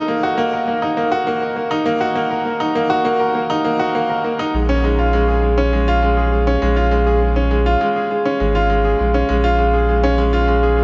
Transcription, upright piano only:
0.00 0.82 D#4 loud
0.08 0.23 A#3 medium
0.23 0.32 F#4 medium
0.38 0.46 A#3 loud
0.53 0.67 A#4 medium
0.68 0.82 A#3 medium
0.82 0.97 D#4 medium
0.97 1.12 A#3 medium
1.12 1.21 F#4 loud
1.27 1.36 A#3 loud
1.41 1.56 A#4 medium
1.56 1.71 A#3 medium
1.71 1.86 D#4 loud
1.86 2.00 A#3 loud
2.01 2.10 F#4 loud
2.15 2.25 A#3 loud
2.30 2.45 A#4 medium
2.45 2.60 A#3 medium
2.60 2.75 D#4 loud
2.75 2.90 A#3 loud
2.90 2.99 F#4 loud
3.05 3.14 A#3 loud
3.20 3.34 A#4 medium
3.35 3.49 A#3 medium
3.50 3.64 D#4 loud
3.65 3.79 A#3 loud
3.79 3.88 F#4 loud
3.95 4.03 A#3 loud
4.09 4.24 A#4 medium
4.24 4.39 A#3 medium
4.39 4.53 D#4 loud
4.55 4.69 G#3 medium
4.69 4.83 C#4 loud
4.84 4.98 G#3 medium
4.99 5.07 F4 medium
5.13 5.22 G#3 loud
5.28 5.42 G#4 medium
5.43 5.57 G#3 medium
5.58 5.72 C#4 loud
5.73 5.87 G#3 medium
5.88 5.96 F4 loud
6.02 6.11 G#3 loud
6.17 6.32 G#4 medium
6.32 6.46 G#3 medium
6.47 6.61 C#4 loud
6.62 6.76 G#3 loud
6.76 6.85 F4 medium
6.91 7.00 G#3 loud
7.06 7.21 G#4 medium
7.21 7.36 G#3 medium
7.36 7.50 C#4 medium
7.51 7.65 G#3 loud
7.66 7.75 F4 loud
7.81 7.89 G#3 loud
7.96 8.10 G#4 medium
8.11 8.25 G#3 medium
8.25 8.40 C#4 loud
8.40 8.54 G#3 medium
8.55 8.64 F4 loud
8.70 8.78 G#3 loud
8.85 8.99 G#4 medium
8.99 9.14 G#3 medium
9.14 9.29 C#4 medium
9.29 9.43 G#3 loud
9.44 9.53 F4 loud
9.58 9.67 G#3 medium
9.74 9.88 G#4 medium
9.89 10.03 G#3 medium
10.04 10.18 C#4 loud
10.18 10.32 G#3 loud
10.33 10.42 F4 loud
10.48 10.57 G#3 medium
10.63 10.77 G#4 medium
10.77 10.83 G#3 medium

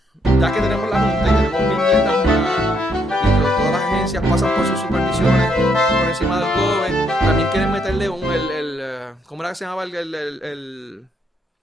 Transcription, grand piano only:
0.25 0.39 C2 medium
0.25 0.39 C3 medium
0.25 0.39 E3 medium
0.25 0.39 G3 medium
0.25 0.40 C4 medium
0.25 0.40 G4 medium
0.57 0.72 G1 medium
0.57 0.72 G2 medium
0.57 0.72 E3 medium
0.57 0.72 G3 medium
0.57 0.73 C4 soft
0.57 0.73 G4 medium
0.92 1.06 C2 medium
0.92 1.06 C3 medium
0.92 1.06 E3 medium
0.92 1.06 G3 soft
0.92 1.06 C4 soft
0.92 1.06 G4 medium
1.13 1.17 A#1 soft
1.18 1.22 B1 medium
1.18 1.26 C2 medium
1.25 1.40 C#2 loud
1.25 1.40 C#3 medium
1.25 1.40 E3 medium
1.25 1.40 A3 medium
1.25 1.40 C#4 medium
1.25 1.40 G4 medium
1.58 1.73 C#2 medium
1.58 1.73 C#3 medium
1.58 1.72 E3 medium
1.58 1.73 A3 soft
1.58 1.73 C#4 medium
1.58 1.73 G4 medium
1.91 2.06 C#2 medium
1.91 2.06 C#3 medium
1.91 2.06 E3 medium
1.91 2.06 A3 medium
1.91 2.06 C#4 medium
1.91 2.06 G4 medium
2.24 2.39 D2 loud
2.24 2.39 D3 loud
2.24 2.39 E3 medium
2.24 2.39 A3 medium
2.24 2.39 D4 medium
2.24 2.39 F#4 medium
2.57 2.72 A1 medium
2.57 2.72 A2 medium
2.57 2.72 E3 medium
2.57 2.72 A3 medium
2.57 2.72 D4 medium
2.57 2.72 F#4 medium
2.91 3.05 D2 medium
2.91 3.05 D3 medium
2.91 3.05 E3 soft
2.91 3.05 A3 soft
2.91 3.05 D4 soft
2.91 3.05 F#4 medium
3.24 3.38 G1 medium
3.24 3.38 G2 medium
3.24 3.38 D3 medium
3.24 3.38 G3 medium
3.24 3.38 B3 medium
3.24 3.38 G4 medium
3.57 3.72 D2 medium
3.57 3.72 D3 medium
3.57 3.71 G3 soft
3.57 3.72 B3 soft
3.57 3.72 G4 medium
3.91 4.05 G1 medium
3.91 4.05 G2 medium
3.91 4.05 D3 medium
3.91 4.05 G3 soft
3.91 4.05 B3 soft
3.91 4.05 G4 medium
4.10 4.15 A1 soft
4.15 4.19 A#1 medium
4.19 4.24 B1 medium
4.19 4.38 E3 medium
4.19 4.38 G3 medium
4.19 4.38 G4 medium
4.23 4.38 C2 medium
4.23 4.38 C3 medium
4.23 4.38 C4 medium
4.56 4.71 G1 medium
4.56 4.71 G2 medium
4.56 4.71 E3 medium
4.56 4.71 G3 soft
4.56 4.71 C4 soft
4.56 4.71 G4 medium
4.89 5.04 C2 medium
4.89 5.04 C3 medium
4.89 5.04 E3 medium
4.89 5.04 G3 soft
4.89 5.04 C4 soft
4.89 5.04 G4 medium
5.09 5.15 A1 soft
5.13 5.19 A#1 medium
5.19 5.23 B1 medium
5.19 5.37 C3 medium
5.19 5.37 E3 medium
5.23 5.37 C2 medium
5.23 5.37 A3 medium
5.23 5.37 C4 medium
5.23 5.37 A4 medium
5.56 5.71 C2 medium
5.56 5.70 C3 medium
5.56 5.70 E3 medium
5.56 5.70 A3 soft
5.56 5.71 C4 medium
5.56 5.71 A4 medium
5.90 6.04 C2 medium
5.90 6.04 C3 medium
5.90 6.04 E3 medium
5.90 6.04 A3 medium
5.90 6.04 C4 soft
5.90 6.04 A4 medium
6.21 6.36 D2 medium
6.21 6.36 D3 medium
6.21 6.36 F3 medium
6.21 6.36 A3 medium
6.21 6.36 D4 medium
6.21 6.36 A4 medium
6.54 6.69 A1 medium
6.54 6.69 A2 medium
6.54 6.69 F3 medium
6.54 6.69 A3 soft
6.54 6.69 D4 soft
6.54 6.69 A4 medium
6.88 7.02 D2 medium
6.88 7.02 D3 medium
6.88 7.02 F3 medium
6.88 7.02 A3 medium
6.88 7.02 D4 medium
6.88 7.02 A4 medium
7.21 7.36 G1 medium
7.21 7.36 G2 medium
7.21 7.36 E3 medium
7.21 7.35 G3 medium
7.21 7.36 C4 medium
7.21 7.36 G4 medium
7.55 7.69 G1 medium
7.55 7.69 G2 medium
7.55 7.69 D3 medium
7.55 7.69 A3 soft
7.55 7.69 B3 medium
7.55 7.70 G4 medium
7.87 8.03 D2 medium
7.87 8.03 D3 medium
7.87 8.03 A3 soft
7.87 8.03 B3 soft
7.87 8.03 G4 medium
8.22 8.36 C2 medium
8.22 8.36 C4 medium
8.22 8.36 E4 medium
8.22 8.36 G4 medium

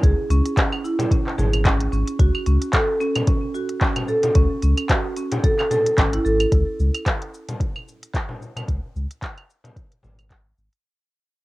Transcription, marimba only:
0.03 0.29 G#4 medium
0.30 0.56 C#4 loud
0.57 0.72 C#4 medium
0.84 0.93 E4 medium
1.11 1.37 C#4 medium
1.38 1.64 G#4 medium
1.65 1.91 C#4 loud
1.92 2.07 C#4 medium
2.19 2.28 F#4 medium
2.46 2.72 C#4 medium
2.73 2.99 A4 medium
3.00 3.26 C#4 loud
3.27 3.42 C#4 medium
3.54 3.63 F#4 medium
3.82 4.07 C#4 medium
4.08 4.34 A4 medium
4.35 4.61 C#4 loud
4.63 4.77 C#4 medium
4.90 4.98 F#4 medium
5.17 5.43 C#4 medium
5.44 5.57 A4 medium
5.71 5.85 A4 medium
5.98 6.12 C#4 medium
6.13 6.24 E4 medium
6.25 6.39 A4 medium

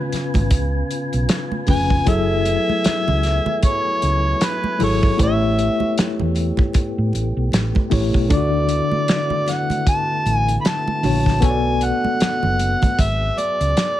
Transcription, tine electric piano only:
0.00 1.66 C#3 medium
0.00 1.67 C#4 loud
0.00 1.68 F4 medium
0.00 1.70 B4 loud
1.66 1.96 C#3 medium
1.66 1.96 C#4 medium
1.66 1.97 F4 medium
1.66 1.97 B4 medium
2.06 3.15 F#3 medium
2.06 3.15 E4 medium
2.06 3.16 G#4 medium
2.06 3.16 A4 loud
4.79 5.08 F#3 medium
4.79 5.08 E4 medium
4.79 5.09 G#4 medium
4.79 5.09 A4 medium
5.17 6.26 A3 loud
5.17 6.27 E4 medium
5.17 6.27 G4 medium
5.17 5.27 C5 medium
5.27 6.31 C#5 loud
7.90 8.20 A3 medium
7.90 8.20 E4 medium
7.90 8.20 G4 medium
7.90 8.21 C#5 medium
8.29 9.38 D3 loud
8.29 9.38 D4 medium
8.29 8.38 F4 medium
8.29 9.39 D5 loud
8.37 9.42 F#4 medium
11.02 11.31 D3 medium
11.02 11.32 D4 medium
11.02 11.32 F#4 medium
11.02 11.33 C#5 medium
11.40 12.50 B3 loud
11.40 12.50 F#4 medium
11.40 12.51 A4 loud
11.40 11.51 C#5 medium
11.50 12.54 D5 loud

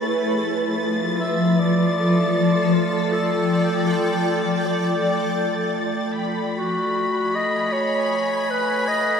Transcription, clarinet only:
1.20 1.61 E5 loud
1.59 2.76 D5 loud
2.74 3.14 F4 medium
3.12 3.89 A4 loud
3.87 4.68 F4 medium
4.66 5.80 D5 medium
6.57 7.37 F#4 medium
7.35 7.74 D#5 medium
7.73 8.52 C#5 medium
8.51 8.89 B4 medium
8.88 9.20 D#5 medium

